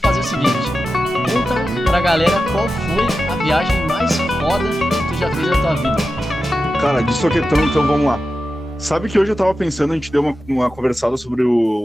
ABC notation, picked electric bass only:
X:1
M:9/8
L:1/16
Q:3/8=95
K:D
V:1 name="Picked electric bass" clef=bass
B,,,2 z B,,3 B,,,2 B,,,2 z B,,2 B,,,3 B,, z | F,,,3 E,,,2 z C,,2 E,,,3 F,,, z F,,,2 z C,, z | E,,,2 z E,,3 E,,,2 E,,,2 z E,,2 E,,,3 E,, z | D,,3 C,,2 z A,,,2 C,,3 D,, z D,,2 z A,,, z |
D,,16- D,,2- | D,,16- D,,2 |]